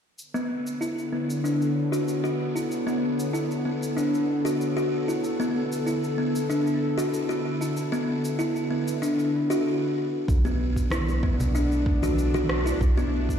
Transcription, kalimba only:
0.34 B3
0.81 E4
1.12 B3
1.44 D4
1.92 F#4
2.24 F#4
2.55 E4
2.87 B3
3.33 E4
3.65 B3
3.97 D4
4.45 F#4
4.77 F#4
5.08 E4
5.40 B3
5.87 E4
6.18 B3
6.50 D4
6.98 F#4
7.29 F#4
7.61 E4
7.92 B3
8.39 E4
8.71 B3
9.02 D4
9.50 F#4
10.45 B3
10.91 E4
11.23 B3
11.55 D4
12.03 F#4
12.34 F#4
12.66 E4
12.98 B3

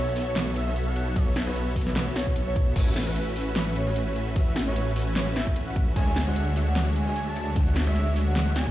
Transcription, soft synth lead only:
Already playing: C#5
0.27 C#5
0.56 E5
0.87 F#5
1.16 C#5
1.47 B4
1.87 B4
2.16 C#5
2.47 C#5
2.76 C#5
3.07 B4
3.47 B4
3.76 C#5
4.07 C#5
4.36 E5
4.67 C#5
5.07 C#5
5.36 E5
5.67 F#5
5.96 G#5
6.27 F#5
6.67 F#5
6.96 G#5
7.27 A5
7.56 F#5
7.87 E5
8.27 F#5
8.56 G#5

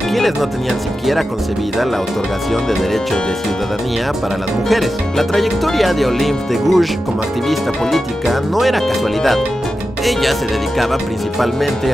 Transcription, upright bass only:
0.00 A#1
0.86 A#2
1.21 F2
1.38 D#2
2.24 A#1
2.76 D#2
3.61 A#1
3.96 G#1
4.13 A#1
4.99 F2
5.50 A#1
6.37 F2
6.71 F2
6.88 F#2
7.74 C#2
8.26 F2
9.11 C2
9.45 C2
9.62 A#1
10.49 C#2
11.00 F2
11.85 C2

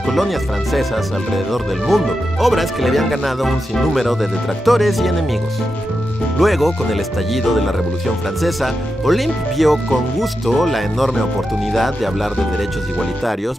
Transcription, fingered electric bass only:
0.05 G2
0.35 C2
0.97 G2
1.27 G2
1.58 A1
2.20 E2
2.50 G1
2.81 F2
2.96 F2
3.43 C2
3.74 C2
4.05 A2
4.66 A2
4.97 E2
5.28 A2
5.90 A2
6.21 E2
6.51 F2
7.13 F2
7.44 C2
7.75 F2
8.36 F2
8.52 F1
8.67 G1
8.82 A1
8.98 A1
9.59 A1
9.91 E2
10.21 A1
10.83 A1
11.14 A1
11.45 G1
12.06 G1
12.37 D2
12.68 G1

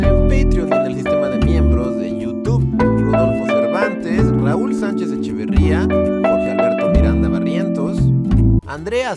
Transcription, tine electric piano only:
Already playing: G3
0.01 B3
0.05 D4
0.10 F#4
1.34 A3
1.39 C4
1.43 E4
1.48 F4
2.73 A3
2.77 C4
2.82 E4
2.87 G4
4.11 A3
4.15 C#4
4.20 D4
4.24 F#4
5.49 G3
5.54 B3
5.58 D4
5.63 F#4
6.88 F3
6.92 A3
6.97 C4
7.01 E4
8.25 G3
8.30 B3
8.35 C4
8.39 E4

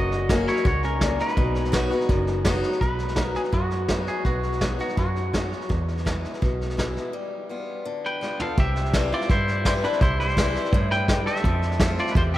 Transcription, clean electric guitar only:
Already playing: F#4 D#5
0.48 E4 C#5
0.67 F#4 C#5
0.84 C#4 A#4
1.20 D#4 B4
2.81 B4
3.22 A#4
3.36 G#4
3.54 F#4
4.08 G#4
4.26 F#4
4.81 F#4
4.99 F#4
8.06 B4 G5
8.41 A4 F5
8.60 G4 E5
9.14 F4 D5
9.31 E4 C5
9.67 E4 C5
9.84 D4 B4
10.02 E4 C5
10.20 E4 C5
10.91 B4 G5
11.26 A4 E5
12.00 F4 D5
12.11 B4
12.17 F4 C5
12.34 G4

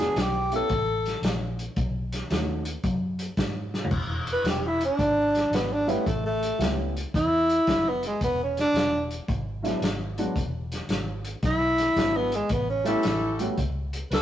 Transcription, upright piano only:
0.00 B3 D4 F#4 G#4
0.52 B3 C#4 E4 G4
2.30 A3 C#4 D#4 F#4
5.87 G3 A3 B3 C#4 E4
6.58 G3 A3 B3 C#4 E4
9.62 F#3 G#3 B3 D4 E4
10.18 F#3 G#3 B3 D4 F#4
11.96 F#3 G#3 B3 D4 E4
12.84 G3 A3 B3 C#4 E4
13.39 G3 A3 B3 C#4 F#4

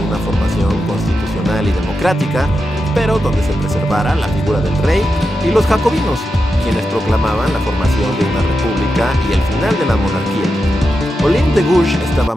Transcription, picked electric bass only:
Already playing: A1
0.70 G2
0.89 A2
0.99 A1
1.26 A1
1.46 A1
1.64 G1
1.83 G1
2.40 G1
2.58 D2
2.96 G1
3.71 E2
3.90 G2
3.99 G1
4.27 G1
4.46 A1
4.65 G1
4.84 G1
5.03 E2
5.22 G1
5.69 G2
5.78 D2
5.97 B1
6.34 G1
6.53 B1
6.71 G2
7.19 D2
7.37 B1
7.84 C2
8.03 C3
8.21 G2
8.30 C2
8.49 C2
8.77 C2
9.33 C2
9.52 A1
9.89 G2
10.26 G2
10.82 D2
11.01 D3
11.20 A1
11.29 D2
11.47 D2
11.75 D2

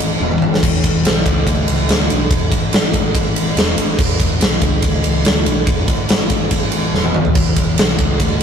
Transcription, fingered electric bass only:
Already playing: G#1
0.20 E1
0.41 G#1
0.63 E1
0.84 E1
1.04 B1
1.26 C#2
1.47 D2
1.68 C#2
1.89 D2
2.10 B1
2.30 E1
2.52 G#1
2.73 G#1
3.15 G#1
3.56 E1
3.77 G#1
3.99 E1
4.19 E1
4.41 B1
4.61 C#2
4.83 D2
5.04 C#2
5.25 D2
5.45 B1
5.67 E1
5.88 G#1
6.09 G#1
6.51 G#1
6.94 E1
7.16 G#1
7.35 E1
7.56 E1
7.79 B1
7.99 C#2
8.20 D2

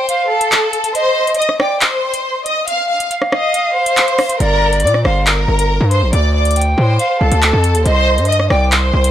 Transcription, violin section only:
Already playing: C5 C6
0.30 A4 A5
0.95 C5 C6
1.38 D#5 D#6
1.60 D5 D6
1.81 C5 C6
2.46 D#5 D#6
2.68 F5 F6
2.89 F5 F6
3.33 D#5 D#6
3.75 C5 C6
4.40 A#4 A#5
4.84 D5 D6
5.05 C5 C6
5.27 A#4 A#5
5.91 C5 C6
6.13 D5 D6
6.35 D5 D6
6.77 C5 C6
7.20 A4 A5
7.86 C5 C6
8.28 D#5 D#6
8.51 D5 D6
8.72 C5 C6

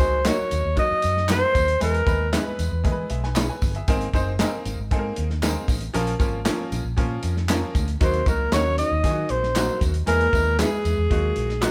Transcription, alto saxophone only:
Already playing: C5
0.27 C#5
0.79 D#5
1.31 C5
1.83 A#4
2.35 B4
8.03 C5
8.28 A#4
8.53 C#5
8.78 D#5
9.30 C5
10.07 A#4
10.59 G#4

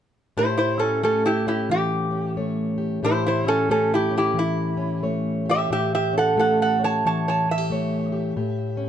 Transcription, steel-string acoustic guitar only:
0.37 A2 G4
0.78 C#4
1.03 A3 G4
1.47 C#4
1.70 E3
2.11 C#4
2.37 A3 C#5
2.78 G4
3.03 A2 G4
3.44 C#4
3.69 A3 G4
4.11 C#4
4.34 E3
4.77 C#4
5.03 A3 C#5
5.45 G4
5.70 A2 G4
6.13 C#4
6.37 A3 G4
6.80 C#5
7.05 E3
7.46 E4
7.58 G4
7.70 A3 C#5
8.12 G4
8.36 A2 G4
8.77 C#4

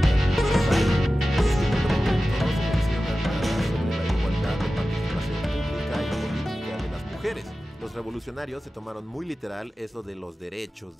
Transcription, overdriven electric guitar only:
0.03 F#3 A#3 C#4 F#4
0.36 F#3 A#3 C#4 F#4
0.70 F#3 A#3 C#4 F#4
0.88 A#3 C#4 F#4
1.05 muted overdriven electric guitar stroke
1.21 A#3 C#4 F#4
1.37 F#3 A#3 C#4 F#4
1.54 A#3 C#4 F#4
1.70 F#3 A#3 C#4 F#4
2.22 A#3 C#4 F#4
2.38 A2 E3 A3 C#4 E4
2.56 A3 C#4 E4
2.73 A2 E3 A3 C#4 E4
3.07 E3 A3 C#4 E4
3.41 A2 E3 A3 C#4 E4
3.58 A3 C#4 E4
3.75 muted overdriven electric guitar stroke
3.91 A3 C#4 E4
4.09 A2 E3 A3 C#4 E4
4.25 A3 C#4 E4
4.42 E3 A3 C#4 E4
4.93 A3 C#4 E4
5.09 E3 A3 C#4 E4
5.27 A3 C#4 E4
5.45 D3 A3 D4 E4
5.78 D3 A3 D4 E4
6.12 D3 A3 D4 E4
6.28 A3 D4 E4
6.45 muted overdriven electric guitar stroke
6.62 A3 D4 E4
6.78 D3 A3 D4 E4
6.95 A3 D4 E4
7.12 D3 A3 D4 E4
7.62 A3 D4 E4
7.79 E3 G#3 B3 E4
7.96 G#3 B3 E4
8.13 E3 G#3 B3 E4
8.46 E3 G#3 B3 E4
8.80 E3 G#3 B3 E4
8.98 G#3 B3 E4
9.15 muted overdriven electric guitar stroke
9.31 G#3 B3 E4
9.47 B2 D#3 F#3 B3 D#4
9.65 F#3 B3 D#4
9.81 D#3 F#3 B3 D#4
10.32 F#3 B3 D#4
10.49 D#3 F#3 B3 D#4
10.65 F#3 B3 D#4

